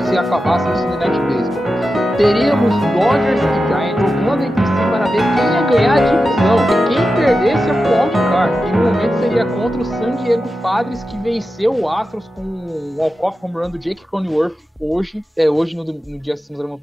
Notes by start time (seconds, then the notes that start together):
Already playing: B1 B2
0.05 F#4 B4 D#5
0.15 F#3 B3 F#4
0.34 G#5
0.45 F#1 F#2 B4 D#5 F#5
0.66 F#4 B4 D#5
0.75 F#3 B3 F#4
1.00 C#2 C#3 B4
1.05 E4 F#4 A#4
1.34 F#3 A#3 E4
1.55 B4
1.65 B1 B2 C#5
1.82 E5
1.94 F#3 B3 D#4 F#4 B4 D#5
2.13 C#5
2.23 C#2 C#3 D#5
2.41 E5
2.51 G#1 G#2 G#5
2.71 A#5
2.81 E3 G#3 C#4 C#5 E5 G#5
3.01 G#4 C#5 E5
3.10 C#2 C#3
3.37 D#2 D#3 C#5
3.41 C4 D#4 G#4
3.69 F#3 G#3 C4
3.97 C#2 C#3
4.26 E3 B3 C#4
4.57 F#1 F#2
4.76 A#4 C#5 E5
4.86 F#3 A#3 C#4
5.05 A#5
5.18 B1 B2 G#5
5.37 B4 D#5 F#5
5.47 D#3 B3 D#4
5.73 D#5
5.77 C#2 C#3
5.97 B4 C#5 F5
6.08 G#3 B3 C#4
6.25 A#5
6.37 F#1 F#2 C#5 E5 G#5
6.57 E5
6.68 F#3 A#3 E4 G#4 A#4 D#5
6.86 C#5
6.96 B1 B2 E5
7.16 D#5
7.26 F#3 B3 D#4 F#5
7.46 G#5
7.54 C#2 C#3 F#5
7.73 F5
7.83 F3 G#3 B3 F4 G#4 C#5
8.06 C#5
8.14 F#1 F#2 F#4 B4 D#5
8.32 C#5
8.43 D#3 F#3 B3 D#4 F#4 B4
8.62 G#4
8.73 F#1 F#2 E4 F#4 A#4
8.94 D#5
9.02 E3 G#3 A#3 G#4 A#4 C#5
9.31 B2 F#3 B4
9.90 D#5 F#5